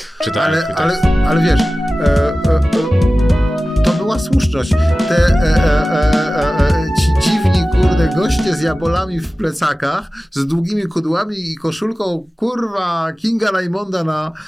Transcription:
0.20 0.72 E5 loud
0.77 1.92 F#5 loud
1.03 1.26 F#1 medium
1.03 2.98 E3 medium
1.03 2.98 A3 medium
1.03 2.98 C#4 medium
1.03 1.30 E4 medium
1.03 1.30 F#4 medium
1.03 2.99 F#4 medium
1.03 1.30 A4 medium
1.03 1.30 C#5 loud
1.03 kick loud
1.03 closed hi-hat medium
1.32 closed hi-hat medium
1.49 1.58 A1 medium
1.49 closed hi-hat medium
1.59 snare loud
1.59 closed hi-hat medium
1.88 1.96 F#1 soft
1.88 2.75 E5 loud
1.88 closed hi-hat medium
2.06 2.15 F#1 medium
2.06 kick medium
2.06 closed hi-hat medium
2.16 kick medium
2.16 closed hi-hat medium
2.34 2.39 C#2 soft
2.44 2.67 C#2 medium
2.44 kick medium
2.44 closed hi-hat medium
2.62 2.79 E4 medium
2.62 2.79 F#4 medium
2.62 2.79 A4 medium
2.62 2.79 C#5 medium
2.62 closed hi-hat soft
2.73 3.33 B4 medium
2.73 snare loud
2.73 closed hi-hat medium
2.90 3.00 F#2 medium
2.90 3.07 E4 medium
2.90 3.07 F#4 medium
2.90 3.07 A4 medium
2.90 3.07 C#5 medium
3.01 3.46 G#1 loud
3.01 5.24 D#3 medium
3.01 5.24 G#3 medium
3.01 5.25 B3 medium
3.01 5.25 F#4 medium
3.01 kick medium
3.01 closed hi-hat medium
3.18 3.28 D#4 medium
3.18 3.28 F#4 medium
3.18 3.28 G#4 medium
3.18 3.28 B4 medium
3.18 closed hi-hat soft
3.29 3.56 D#4 medium
3.29 3.56 F#4 medium
3.29 3.56 G#4 medium
3.29 3.56 B4 loud
3.29 4.44 D#5 loud
3.29 kick loud
3.29 closed hi-hat medium
3.58 closed hi-hat medium
3.76 3.84 G#1 medium
3.76 closed hi-hat medium
3.87 snare loud
3.87 closed hi-hat medium
4.15 4.22 B1 medium
4.15 closed hi-hat medium
4.33 4.41 B1 medium
4.33 kick medium
4.33 closed hi-hat medium
4.43 kick medium
4.43 closed hi-hat medium
4.61 4.65 D#2 soft
4.71 4.94 D#2 loud
4.71 5.25 E5 loud
4.71 kick medium
4.71 closed hi-hat medium
4.89 5.05 D#4 medium
4.89 5.05 F#4 medium
4.89 5.06 G#4 medium
4.89 5.06 B4 medium
4.89 closed hi-hat medium
4.99 snare loud
4.99 closed hi-hat medium
5.18 5.26 G#1 loud
5.18 kick medium
5.28 5.42 E1 medium
5.28 5.56 D#3 medium
5.28 5.57 G#3 soft
5.28 5.57 B3 soft
5.28 5.57 F#4 medium
5.28 6.44 F#5 loud
5.28 kick loud
5.28 closed hi-hat medium
5.46 5.54 F1 loud
5.46 closed hi-hat soft
5.56 5.79 F#1 loud
5.56 7.79 E3 medium
5.56 7.79 A3 medium
5.56 7.79 C#4 medium
5.56 5.83 E4 loud
5.56 5.83 F#4 medium
5.56 7.80 F#4 medium
5.56 5.83 A4 medium
5.56 5.83 C#5 loud
5.56 kick loud
5.56 closed hi-hat medium
5.85 closed hi-hat medium
6.02 6.11 A1 medium
6.02 closed hi-hat soft
6.13 snare loud
6.13 closed hi-hat medium
6.41 6.48 F#1 soft
6.41 7.29 A5 loud
6.41 closed hi-hat medium
6.59 6.68 F#1 medium
6.59 kick medium
6.59 closed hi-hat soft
6.70 kick loud
6.70 closed hi-hat medium
6.87 6.92 C#2 soft
6.98 7.20 C#2 medium
6.98 kick loud
6.98 closed hi-hat medium
7.15 7.32 E4 medium
7.15 7.32 F#4 medium
7.15 7.32 A4 medium
7.15 7.32 C#5 medium
7.15 closed hi-hat soft
7.26 7.58 G#5 loud
7.26 snare loud
7.26 closed hi-hat medium
7.43 7.53 F#2 medium
7.43 7.60 E4 medium
7.43 7.60 F#4 medium
7.43 7.60 A4 medium
7.43 7.60 C#5 medium
7.54 9.53 F#5 loud
7.54 kick medium
7.54 closed hi-hat medium
7.72 7.81 A#1 loud
7.72 7.88 E4 medium
7.72 7.88 F#4 medium
7.72 7.82 A4 medium
7.72 7.82 C#5 medium
7.72 closed hi-hat soft
7.83 8.05 B1 loud
7.83 7.91 C#3 medium
7.83 10.05 A3 medium
7.83 10.06 C#4 medium
7.83 8.09 D#4 loud
7.83 8.09 G#4 medium
7.83 10.06 G#4 medium
7.83 8.10 A4 medium
7.83 8.10 C#5 loud
7.83 kick loud
7.83 closed hi-hat medium
7.89 10.08 D#3 medium
8.11 closed hi-hat medium
8.29 8.37 B1 medium
8.29 closed hi-hat soft
8.39 snare loud
8.39 closed hi-hat medium
8.67 8.75 C#2 soft
8.67 closed hi-hat medium
8.85 8.94 C#2 medium
8.85 kick medium
8.85 closed hi-hat soft
8.96 kick medium
8.96 closed hi-hat medium
9.14 9.18 F#1 soft
9.24 9.47 F#1 medium
9.24 kick medium
9.24 snare medium
9.24 closed hi-hat medium
9.42 9.58 D#4 medium
9.42 9.58 G#4 medium
9.42 9.58 A4 medium
9.42 9.58 C#5 medium
9.42 closed hi-hat medium
9.53 snare loud
9.53 closed hi-hat medium
9.70 9.79 B1 medium
9.70 kick medium
9.81 9.95 A1 medium
9.81 kick medium
9.81 closed hi-hat medium
9.99 10.07 A#1 medium
9.99 closed hi-hat soft

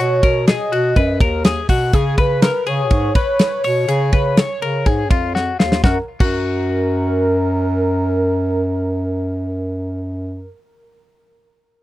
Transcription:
0.00 0.19 B2 loud
0.00 0.23 F#4 loud
0.00 0.50 C#5 loud
0.23 0.54 B2 medium
0.23 0.47 A#4 medium
0.23 kick medium
0.23 ride medium
0.48 0.72 G#4 medium
0.48 1.21 D#5 medium
0.48 snare loud
0.48 ride medium
0.71 0.92 B2 loud
0.71 0.97 F#4 medium
0.71 ride medium
0.96 1.17 F#2 loud
0.96 1.21 B4 medium
0.96 kick medium
0.96 ride medium
1.20 1.62 D#2 medium
1.20 1.45 A#4 medium
1.20 kick loud
1.20 ride medium
1.44 1.69 G#4 medium
1.44 snare loud
1.44 ride medium
1.69 1.90 B2 loud
1.69 1.94 F#4 medium
1.69 kick medium
1.69 open hi-hat medium
1.69 ride medium
1.93 2.14 C#3 loud
1.93 2.18 G#4 loud
1.93 2.21 G#4 medium
1.93 kick loud
1.93 hi-hat pedal medium
1.93 ride medium
2.18 2.49 C#3 loud
2.18 2.42 B4 medium
2.18 2.69 B4 loud
2.18 kick medium
2.18 ride medium
2.42 2.66 A#4 medium
2.42 snare loud
2.42 ride medium
2.66 2.92 C#3 loud
2.66 3.13 G#4 medium
2.66 5.35 C#5 loud
2.66 ride medium
2.90 3.12 G#2 loud
2.90 kick loud
2.90 ride medium
3.15 3.61 B4 medium
3.15 kick loud
3.15 ride medium
3.39 snare loud
3.39 ride medium
3.64 3.85 B2 medium
3.64 3.89 C#5 medium
3.64 open hi-hat medium
3.64 ride soft
3.88 4.09 C#3 loud
3.88 4.13 G#4 loud
3.88 hi-hat pedal medium
3.88 ride medium
4.13 4.44 C#3 loud
4.13 4.38 B4 medium
4.13 kick medium
4.13 ride medium
4.37 4.62 C#5 medium
4.37 snare loud
4.37 ride medium
4.61 4.82 C#3 medium
4.61 4.86 A#4 medium
4.61 ride medium
4.86 5.12 G#2 medium
4.86 5.10 G#4 medium
4.86 kick medium
4.86 ride medium
5.10 5.52 F2 medium
5.10 5.35 F4 medium
5.10 kick loud
5.10 ride medium
5.35 5.59 F#4 medium
5.35 snare medium
5.59 5.80 D#2 medium
5.59 5.84 F4 medium
5.59 snare loud
5.72 snare medium
5.83 5.97 F#2 loud
5.83 5.97 F#4 medium
5.83 5.97 A#4 medium
5.83 kick loud
5.83 snare medium
6.20 10.49 F#2 loud
6.20 7.26 F#4 medium
6.20 10.49 A#4 loud
6.20 kick loud
6.20 crash medium

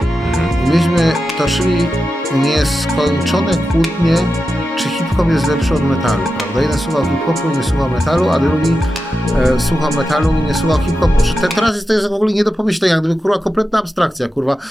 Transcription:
0.00 0.40 A#1 medium
0.00 11.69 C#4 medium
0.00 1.00 F4 loud
0.00 0.18 G#4 medium
0.00 11.69 A#4 medium
0.00 7.67 C#5 medium
0.00 kick loud
0.00 shaker soft
0.33 0.44 A#4 medium
0.33 low woodblock medium
0.33 shaker medium
0.51 0.88 F2 medium
0.51 0.64 A#3 medium
0.51 kick medium
0.51 shaker soft
0.66 shaker soft
0.97 1.08 A#1 medium
0.97 1.07 A#3 medium
0.97 1.63 G#4 loud
0.97 shaker medium
1.15 low woodblock medium
1.15 shaker soft
1.29 1.46 D#4 medium
1.29 finger snap medium
1.29 shaker soft
1.47 1.84 A#1 loud
1.47 1.60 C#4 medium
1.61 1.79 C#4 medium
1.61 1.78 C#4 medium
1.61 shaker medium
1.79 2.27 D#4 medium
1.79 shaker soft
1.92 2.04 A#1 medium
1.92 2.10 G#4 medium
1.92 shaker soft
2.24 2.58 F4 medium
2.24 2.35 A#4 medium
2.24 shaker medium
2.42 2.56 A#3 medium
2.42 shaker soft
2.56 2.95 A#1 medium
2.56 3.23 C#4 loud
2.56 kick loud
2.56 shaker soft
2.89 2.99 A#3 medium
2.89 low woodblock medium
2.89 shaker medium
3.06 3.43 F2 medium
3.06 shaker soft
3.20 3.53 A#3 medium
3.20 3.37 D#4 medium
3.20 shaker soft
3.38 3.51 C#4 medium
3.52 3.63 A#1 medium
3.52 3.83 G#3 medium
3.52 3.69 C#4 medium
3.52 shaker medium
3.70 kick medium
3.70 low woodblock medium
3.70 shaker soft
3.84 4.18 G#3 medium
3.84 4.01 G#4 medium
3.84 finger snap medium
3.84 shaker soft
4.01 4.39 A#1 medium
4.16 4.50 A#3 medium
4.16 4.26 A#4 medium
4.16 shaker medium
4.34 4.47 A#3 medium
4.34 shaker soft
4.48 4.59 A#1 medium
4.48 4.81 D#4 medium
4.48 shaker soft
4.80 4.90 A#3 medium
4.80 5.11 C#4 medium
4.80 shaker medium
4.98 shaker soft
5.12 5.50 A#1 medium
5.12 5.44 G#3 medium
5.12 5.29 D#4 medium
5.12 kick loud
5.12 shaker soft
5.29 5.42 C#4 medium
5.43 6.07 A#3 medium
5.43 5.61 C#4 medium
5.43 low woodblock medium
5.43 shaker medium
5.61 5.99 F2 medium
5.61 kick medium
5.61 shaker soft
5.76 5.93 G#4 medium
5.76 shaker soft
6.07 6.18 A#1 medium
6.07 7.04 G#3 medium
6.07 6.18 A#4 medium
6.07 shaker medium
6.26 6.39 A#3 medium
6.26 low woodblock medium
6.26 shaker soft
6.40 finger snap medium
6.40 shaker soft
6.58 6.66 A#1 loud
6.71 6.82 A#3 medium
6.71 kick medium
6.71 shaker medium
6.90 shaker soft
7.03 7.14 F2 medium
7.03 7.35 D#4 medium
7.03 7.20 F4 loud
7.03 shaker soft
7.21 7.35 G#4 medium
7.35 7.52 F3 medium
7.35 7.50 C#4 medium
7.35 shaker medium
7.54 shaker soft
7.67 8.06 A#1 medium
7.67 11.69 G#5 medium
7.67 kick loud
7.67 shaker soft
7.98 8.09 A#3 medium
7.98 udu medium
7.98 low woodblock medium
7.98 shaker medium
8.17 8.54 F2 medium
8.17 shaker soft
8.31 8.48 D#4 medium
8.31 shaker soft
8.48 8.62 C#4 medium
8.48 udu medium
8.62 8.74 A#1 medium
8.62 8.93 F3 medium
8.62 8.93 A#3 medium
8.62 8.93 C#4 medium
8.62 8.80 C#4 medium
8.62 8.94 G#4 medium
8.62 shaker medium
8.81 kick medium
8.81 low woodblock medium
8.81 shaker soft
8.95 9.12 G#4 medium
8.95 finger snap medium
8.95 shaker soft
9.13 9.50 A#1 medium
9.24 11.14 F3 medium
9.24 11.15 A#3 medium
9.24 11.15 C#4 medium
9.24 9.37 A#4 medium
9.24 shaker medium
9.29 11.16 G#4 medium
9.44 9.58 A#3 medium
9.44 udu medium
9.44 shaker soft
9.59 9.70 A#1 medium
9.59 shaker soft
9.90 10.01 A#3 medium
9.90 shaker medium
10.09 shaker soft
10.23 10.61 A#1 medium
10.23 10.40 D#4 medium
10.23 kick loud
10.23 shaker soft
10.40 10.53 C#4 medium
10.54 10.71 C#4 medium
10.54 udu medium
10.54 low woodblock medium
10.54 shaker medium
10.72 11.09 F2 medium
10.72 kick loud
10.72 shaker soft
10.87 11.03 G#4 medium
10.87 shaker soft
11.03 udu medium
11.17 11.29 A#1 medium
11.17 11.48 F3 medium
11.17 11.48 A#3 medium
11.17 11.49 C#4 medium
11.17 11.49 G#4 medium
11.17 11.29 A#4 medium
11.17 shaker medium
11.36 11.50 A#3 medium
11.36 low woodblock medium
11.36 shaker soft
11.51 finger snap medium
11.51 shaker soft

